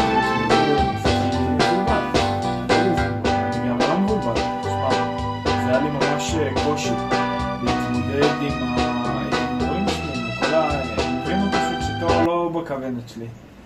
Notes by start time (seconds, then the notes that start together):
Already playing: C2 A3 B3 C4 E4 G4 A4 B4 A5
0.22 C4 G4 A4 C5, closed hi-hat, tambourine
0.37 D2
0.49 A3 C4 E4 G4 A4 E5 G5, snare, closed hi-hat, tambourine
0.77 C2, kick, closed hi-hat, tambourine
0.92 G#1
1.04 G1 B3 D4 F4 G4, kick, snare, closed hi-hat, tambourine
1.19 snare
1.32 F1 D4 G4 B4 D5, closed hi-hat, tambourine
1.59 B3 D4 F4 G4 B4 F5, snare, closed hi-hat, tambourine
1.74 muted fingered electric bass stroke
1.87 D2 B3 F4 G4 B4, kick, closed hi-hat, tambourine
2.14 G1 A3 B3 D4 F4 G4 A4, kick, snare, closed hi-hat, tambourine
2.42 B1 B3 F4 G4 B4, closed hi-hat, tambourine
2.69 A1 B3 D4 F4 G4 B4 F5, snare, closed hi-hat, tambourine
2.97 G#1 G4 B4 F5, kick, closed hi-hat, tambourine
3.24 G1 B3 D4 G4 B4 B5, kick, snare, closed hi-hat
3.52 D2, closed hi-hat
3.68 A3 D4 F4 A4
3.79 A3 B3 D4 F4 G4 A4 B4 D5, snare, closed hi-hat
3.88 G4
3.94 muted fingered electric bass stroke
4.08 B1 B3 D4 G4 B4, kick, closed hi-hat
4.22 closed hi-hat
4.35 B3 D4 G4 B4, kick, snare, closed hi-hat
4.63 G1 B3 D4 G4 B4 D5, closed hi-hat
4.90 A1 B3 D4 G4 B4 D5, snare, closed hi-hat
5.18 G#1, kick, closed hi-hat
5.45 G1 B3 D4 G4 B4, kick, snare, closed hi-hat
5.73 D2, closed hi-hat
5.87 B3 D4 G4 B4
6.00 B3 D4 G4 B4 D5, snare, closed hi-hat
6.15 muted fingered electric bass stroke
6.28 G1 A3 D4 F4 A4, kick, closed hi-hat
6.55 B3 D4 G4 B4, kick, snare, closed hi-hat
6.83 B1 B3 D4 G4 B4 D5 D6, closed hi-hat
6.98 closed hi-hat
7.10 B1 B3 D4 G4 B4 D5, snare, closed hi-hat
7.39 C2, kick, closed hi-hat
7.66 B1 B3 D#4 F#4 D#5 D#6, kick, snare, closed hi-hat
7.81 snare
7.94 F#1, closed hi-hat
8.21 B3 D#4 F#4 B4 D#5, snare, closed hi-hat
8.36 muted fingered electric bass stroke
8.49 D#2, kick, closed hi-hat
8.77 B3 D#4 F#4, kick, snare, closed hi-hat
9.04 C#2 B3 D#4 F#4, closed hi-hat
9.31 D#2 B3 D#4 F#4 B4 D#5, snare, closed hi-hat
9.59 E2 B3 E4 G4 E5 E6, kick, closed hi-hat
9.87 E2, snare, closed hi-hat
10.01 snare
10.14 B1, closed hi-hat
10.42 B3 E4 G4 B4 E5, snare, closed hi-hat
10.56 muted fingered electric bass stroke
10.70 E2, kick, closed hi-hat
10.84 closed hi-hat
10.97 B3 E4 G4, kick, snare, closed hi-hat
11.24 E2 B3 E4 G4 G5 G6, closed hi-hat
11.39 closed hi-hat
11.52 D2 B3 E4 G4 B4 E5, snare, closed hi-hat
11.80 G#1, kick, closed hi-hat
12.07 G1 B3 D4 G4 B4 F5 F6, kick, snare, closed hi-hat
12.22 snare